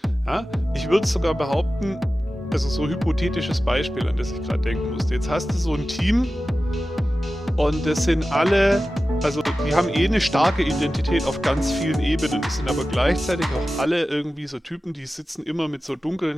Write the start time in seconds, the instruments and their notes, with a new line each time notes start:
0.04 analog synth pad A2 E3 B3 A4 E5, kick
0.29 open hi-hat
0.54 kick
0.78 open hi-hat
1.03 kick
1.28 open hi-hat
1.53 kick
1.77 open hi-hat
2.02 analog synth pad F#2 C#3 A3 F#4 C#5, kick
2.27 open hi-hat
2.52 kick
2.77 open hi-hat
3.01 kick
3.26 open hi-hat
3.51 kick
3.76 open hi-hat
4.01 analog synth pad D2 D3 A3 A4, kick
4.25 open hi-hat
4.50 kick
4.75 open hi-hat
5.00 kick
5.25 open hi-hat
5.49 kick
5.74 open hi-hat
5.99 analog synth pad E2 E3 B3 G#4 B4, kick
6.24 open hi-hat
6.49 kick
6.73 open hi-hat
6.98 kick
7.23 open hi-hat
7.48 kick
7.73 open hi-hat
7.97 analog synth pad A2 A4 E5, synth stab B3 A4 E5, kick, closed hi-hat
8.22 open hi-hat
8.35 synth stab B3 A4 E5, closed hi-hat
8.47 kick, clap, closed hi-hat
8.72 synth stab B3 A4 E5, open hi-hat
8.84 closed hi-hat
8.96 kick, closed hi-hat
9.09 synth stab B3 A4 A5
9.21 open hi-hat
9.34 closed hi-hat
9.46 kick, clap, closed hi-hat
9.59 synth stab B3 A4 D5, closed hi-hat
9.71 open hi-hat
9.83 closed hi-hat
9.95 analog synth pad F#2 C#3 A3 F#4 C#5, synth stab C#4 A4 F#5, kick, closed hi-hat
10.20 open hi-hat
10.33 synth stab C#4 A4 F#5, closed hi-hat
10.45 kick, clap, closed hi-hat
10.70 synth stab C#4 A4 F#5, open hi-hat
10.83 closed hi-hat
10.95 kick, closed hi-hat
11.07 synth stab C#4 A4 A5
11.20 open hi-hat
11.32 closed hi-hat
11.44 kick, clap, closed hi-hat
11.57 synth stab C#4 A4 E5, closed hi-hat
11.69 open hi-hat
11.82 closed hi-hat
11.94 analog synth pad D2 D3 A4, synth stab D4 A4 F#5, kick, closed hi-hat
12.19 open hi-hat
12.31 synth stab D4 A4 F#5, closed hi-hat
12.44 kick, clap, closed hi-hat
12.68 synth stab D4 A4 F#5, open hi-hat
12.81 closed hi-hat
12.93 kick, closed hi-hat
13.06 synth stab D4 A4 F#5
13.18 open hi-hat
13.31 closed hi-hat
13.43 kick, clap, closed hi-hat
13.55 synth stab D4 A4 E5, closed hi-hat
13.68 open hi-hat
13.80 closed hi-hat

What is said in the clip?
Ja? Ich würde sogar behaupten, also so hypothetisches Beispiel, an das ich gerade denken musste. Jetzt hast du so ein Team und das sind alle also die haben eh eine starke Identität auf ganz vielen Ebenen. Es sind aber gleichzeitig auch alle irgendwie so Typen, die sitzen immer mit so dunklen